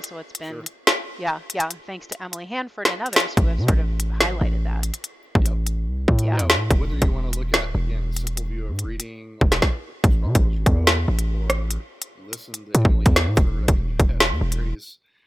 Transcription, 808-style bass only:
3.37 3.60 A1 loud
3.58 3.68 C3 loud
3.68 4.22 A1 loud
4.21 4.32 G#1 loud
4.31 4.41 A1 loud
4.41 4.91 A1 loud
5.35 5.89 A1 loud
5.87 6.07 C2 loud
6.08 6.41 A2 loud
6.39 6.56 E2 loud
6.55 6.70 A2 loud
6.71 6.93 E1 loud
6.91 7.01 B1 loud
7.02 7.55 E1 loud
7.54 7.74 D1 loud
7.75 8.70 E1 loud
8.68 8.86 G#2 loud
8.84 8.99 E1 loud
9.41 9.61 E1 loud
10.04 10.26 A1 loud
10.25 10.35 C3 medium
10.35 10.57 A1 loud
10.56 10.66 G#1 loud
10.66 11.06 E2 loud
11.08 11.78 A1 loud
12.75 12.85 A2 loud
12.85 13.05 A1 loud
13.06 13.28 E2 loud
13.27 13.37 A2 loud
13.37 13.59 E1 loud
13.58 13.68 B1 loud
13.68 13.91 E1 loud
13.89 13.99 D1 loud
14.00 14.32 E1 loud
14.31 14.41 E2 loud
14.41 14.76 E1 loud

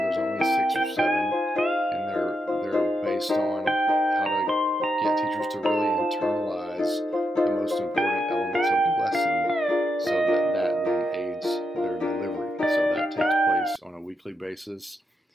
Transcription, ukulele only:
0.00 0.16 C4 medium
0.00 0.16 E4 medium
0.00 0.16 G4 medium
0.00 0.15 A#4 medium
0.16 0.38 C4 soft
0.16 0.38 E4 medium
0.16 0.39 A#4 medium
0.38 0.74 C4 medium
0.38 0.73 E4 medium
0.38 0.73 G4 medium
0.38 0.73 A#4 medium
0.74 0.96 C4 soft
0.74 0.97 E4 soft
0.74 0.97 A#4 medium
0.96 1.32 D#4 medium
0.96 1.31 F4 medium
0.96 1.31 G#4 medium
0.96 1.30 C5 medium
1.31 1.54 D#4 soft
1.31 1.55 F4 soft
1.31 1.55 C5 medium
1.55 2.13 D#4 medium
1.55 2.13 F4 medium
1.55 2.12 G#4 medium
1.55 2.14 C5 medium
2.13 2.48 D#4 medium
2.13 2.47 F4 medium
2.13 2.48 G#4 medium
2.13 2.46 C5 medium
2.47 2.71 D#4 soft
2.47 2.72 F4 soft
2.47 2.72 C5 medium
2.72 3.06 D#4 medium
2.72 3.05 F4 medium
2.72 3.07 G#4 medium
2.72 3.04 C5 medium
3.05 3.28 D#4 soft
3.05 3.30 F4 soft
3.05 3.29 C5 medium
3.29 3.64 D#4 medium
3.29 3.64 G4 loud
3.29 3.64 A#4 medium
3.29 3.63 C5 medium
3.64 3.87 D#4 soft
3.64 3.88 G4 soft
3.64 3.88 C5 medium
3.88 4.46 D#4 medium
3.88 4.46 G4 medium
3.88 4.44 A#4 medium
3.88 4.47 C5 medium
4.46 4.81 D#4 medium
4.46 4.80 G4 medium
4.46 4.80 A#4 medium
4.46 4.79 C5 medium
4.80 5.03 D#4 soft
4.80 5.04 G4 soft
4.80 5.04 C5 medium
5.04 5.39 D#4 medium
5.04 5.39 G4 medium
5.04 5.39 A#4 medium
5.04 5.38 C5 medium
5.39 5.62 D#4 soft
5.39 5.63 G4 soft
5.39 5.63 C5 medium
5.63 5.97 D#4 medium
5.63 5.97 F4 medium
5.63 5.97 A4 medium
5.63 5.96 C5 medium
5.98 6.20 D#4 soft
5.98 6.20 F4 soft
5.98 6.21 C5 medium
6.20 6.78 D#4 medium
6.20 6.79 F4 medium
6.20 6.77 A4 medium
6.20 6.78 C5 medium
6.78 7.13 D#4 medium
6.78 7.12 F4 medium
6.78 7.13 A4 medium
6.78 7.11 C5 medium
7.13 7.35 D#4 soft
7.13 7.36 F4 medium
7.13 7.36 C5 medium
7.35 7.71 D#4 medium
7.35 7.70 F4 loud
7.35 7.71 A4 medium
7.35 7.69 C5 medium
7.71 7.95 D#4 soft
7.71 7.95 F4 medium
7.71 7.95 C5 medium
7.94 8.30 D4 medium
7.94 8.29 F4 medium
7.94 8.29 G#4 medium
7.94 8.28 A#4 medium
8.29 8.52 D4 soft
8.29 8.53 F4 medium
8.29 8.53 A#4 medium
8.53 9.11 D4 medium
8.53 9.11 F4 medium
8.53 9.09 G#4 medium
8.53 9.12 A#4 medium
9.10 9.45 D4 medium
9.10 9.44 F4 medium
9.10 9.45 G#4 medium
9.10 9.43 A#4 medium
9.44 9.68 D4 soft
9.44 9.69 F4 medium
9.44 9.68 A#4 medium
9.68 10.04 D4 medium
9.68 10.04 F4 medium
9.68 10.03 G#4 medium
9.68 10.03 A#4 medium
10.04 10.26 D4 soft
10.04 10.27 F4 medium
10.04 10.27 A#4 soft
10.26 10.61 D4 medium
10.26 10.61 F4 medium
10.26 10.61 G4 medium
10.26 10.60 A#4 medium
10.62 10.86 D4 soft
10.62 10.85 F4 soft
10.62 10.85 A#4 medium
10.85 11.42 F4 medium
10.85 11.42 G4 medium
10.85 11.44 A#4 medium
11.42 11.77 D4 medium
11.42 11.76 F4 medium
11.42 11.77 G4 medium
11.42 11.75 A#4 medium
11.76 12.00 D4 medium
11.76 12.00 F4 medium
11.76 12.00 A#4 medium
12.00 12.35 D4 medium
12.00 12.35 F4 medium
12.00 12.35 G4 medium
12.00 12.33 A#4 medium
12.35 12.59 D4 soft
12.35 12.59 F4 soft
12.35 12.57 A#4 medium
12.58 12.93 D#4 medium
12.58 12.94 G4 medium
12.58 12.93 A#4 medium
12.58 12.93 D5 medium
12.94 13.16 D#4 soft
12.94 13.17 G4 soft
12.94 13.17 D5 medium
13.17 13.74 D#4 medium
13.17 13.75 G4 medium
13.17 13.74 A#4 medium
13.17 13.76 D5 medium

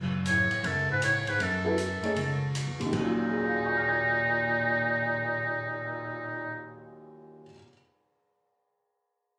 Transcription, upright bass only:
0.00 0.47 F#2 medium
0.51 muted upright bass stroke soft
0.63 1.23 C#2 medium
1.27 muted upright bass stroke soft
1.39 1.99 F#2 medium
2.03 muted upright bass stroke soft
2.16 2.63 C#2 medium
2.67 2.79 E2 medium
2.80 2.92 C#2 medium
2.93 7.45 D#2 medium

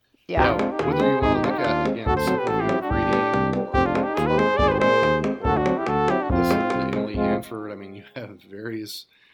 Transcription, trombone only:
0.58 0.66 G#3 soft
0.99 1.08 G#3 medium
1.41 1.50 G#3 medium
1.84 1.93 G#3 medium
2.25 2.34 F#3 medium
2.67 2.76 F#3 medium
3.10 3.19 G3 soft
3.54 3.62 G3 soft
3.94 4.03 G#3 soft
4.37 4.45 G#3 medium
4.79 4.88 G#3 medium
5.22 5.30 G#3 medium
5.65 5.74 F#3 medium
6.07 6.16 F#3 medium
6.51 6.59 G#3 medium
6.95 7.03 G#3 soft
7.16 7.36 G#3 medium

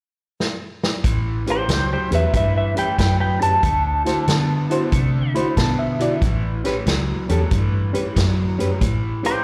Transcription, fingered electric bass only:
1.04 1.44 A1 medium
1.68 1.95 C#2 medium
2.11 2.25 E2 medium
2.33 2.74 G2 medium
2.98 3.38 F#2 medium
3.63 4.03 D2 medium
4.27 4.68 D3 medium
4.92 5.32 C3 medium
5.57 5.97 B2 medium
6.22 6.62 A1 medium
6.86 7.13 C#2 medium
7.29 7.43 E2 medium
7.51 7.91 G2 medium
8.16 8.56 F#2 medium
8.81 9.21 A2 medium

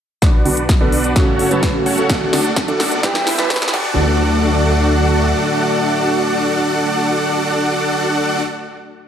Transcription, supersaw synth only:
0.22 0.43 D4 medium
0.22 0.43 F#4 medium
0.22 0.43 B4 medium
0.22 0.43 D5 medium
0.22 0.43 F#5 loud
0.46 0.64 D4 medium
0.46 0.64 F#4 medium
0.46 0.64 B4 medium
0.46 0.64 D5 medium
0.46 0.64 F#5 medium
0.81 1.13 D4 medium
0.81 1.13 F#4 medium
0.81 1.13 B4 medium
0.81 1.13 D5 medium
0.81 1.13 F#5 medium
1.16 1.48 C#4 loud
1.16 1.48 F#4 medium
1.16 1.48 A4 medium
1.16 1.48 C#5 medium
1.16 1.48 F#5 loud
1.51 1.69 C#4 medium
1.51 1.69 F#4 medium
1.51 1.69 A4 medium
1.51 1.69 C#5 medium
1.51 1.69 A5 medium
1.86 2.07 C#4 medium
1.86 2.07 F#4 medium
1.86 2.07 A4 medium
1.86 2.07 C#5 medium
1.86 2.07 F#5 loud
2.10 2.30 D4 medium
2.10 2.30 F#4 medium
2.10 2.30 A4 medium
2.10 2.30 D5 medium
2.10 2.30 F#5 loud
2.33 2.51 D4 medium
2.33 2.51 F#4 medium
2.33 2.51 A4 medium
2.33 2.51 D5 medium
2.33 2.51 F#5 loud
2.68 3.01 D4 medium
2.68 3.01 F#4 medium
2.68 3.01 A4 medium
2.68 3.01 D5 medium
2.68 3.01 F#5 loud
3.03 3.36 E4 loud
3.03 3.36 G4 medium
3.03 3.36 B4 medium
3.03 3.36 E5 medium
3.03 3.36 G5 loud
3.38 3.57 E4 medium
3.38 3.57 G4 medium
3.38 3.57 B4 medium
3.38 3.57 E5 medium
3.38 3.57 A5 medium
3.74 8.42 D4 medium
3.74 8.42 F#4 medium
3.74 8.42 A4 medium
3.74 8.42 D5 medium
3.74 8.42 F#5 loud

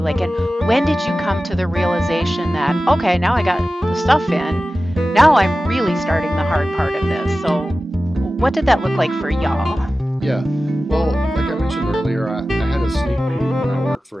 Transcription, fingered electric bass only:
0.00 0.11 F2 medium
0.16 0.25 F2 medium
0.38 0.47 F2 medium
0.49 muted fingered electric bass stroke soft
0.61 0.70 F2 medium
0.84 0.93 F2 medium
1.07 1.16 F3 medium
1.19 muted fingered electric bass stroke soft
1.30 1.39 F2 medium
1.42 muted fingered electric bass stroke soft
1.53 1.71 F2 medium
1.76 1.85 F2 medium
1.99 2.08 F2 medium
2.10 muted fingered electric bass stroke soft
2.21 2.31 F2 medium
2.45 2.54 F2 medium
2.67 2.76 F3 medium
2.79 muted fingered electric bass stroke soft
2.90 2.99 F2 medium
3.02 muted fingered electric bass stroke soft
3.14 3.32 F2 medium
3.36 3.45 F2 medium
3.59 3.68 F2 loud
3.70 muted fingered electric bass stroke soft
3.82 3.91 F2 medium
4.05 4.14 F2 medium
4.28 4.37 F3 medium
4.40 muted fingered electric bass stroke soft
4.51 4.60 F2 medium
4.62 muted fingered electric bass stroke soft
4.75 4.92 F2 medium
4.96 5.05 F2 medium
5.20 5.28 F2 loud
5.30 muted fingered electric bass stroke soft
5.41 5.51 F2 medium
5.65 5.74 F2 medium
5.87 5.97 F3 medium
5.98 muted fingered electric bass stroke soft
6.10 6.19 F2 medium
6.22 muted fingered electric bass stroke soft
6.32 6.51 F2 medium
6.55 6.65 F2 medium
6.78 6.88 F2 medium
6.90 muted fingered electric bass stroke soft
7.02 7.11 F2 medium
7.25 7.34 F2 medium
7.47 7.56 F3 medium
7.59 muted fingered electric bass stroke soft
7.70 7.79 F2 medium
7.82 muted fingered electric bass stroke soft
7.94 8.12 F2 medium
8.16 8.25 C2 medium
8.28 muted fingered electric bass stroke soft
8.39 8.48 E2 medium
8.62 8.71 C2 medium
8.85 9.03 C3 medium
9.20 muted fingered electric bass stroke soft
9.30 9.39 C2 medium
9.42 9.69 E2 medium
9.77 9.85 C2 loud
9.88 9.97 C2 medium
10.00 10.17 C3 medium
10.22 10.40 C3 medium
10.45 10.81 D3 medium
10.91 11.27 C2 medium
11.36 11.45 C2 loud
11.59 11.68 C2 medium
11.82 11.91 A1 medium
12.05 12.23 C3 medium
12.38 muted fingered electric bass stroke soft
12.50 12.59 A1 medium
12.61 12.88 C2 medium
12.95 13.04 C2 loud
13.06 13.15 C2 medium
13.18 13.36 C3 medium
13.40 13.59 C3 medium
13.64 13.95 C3 medium

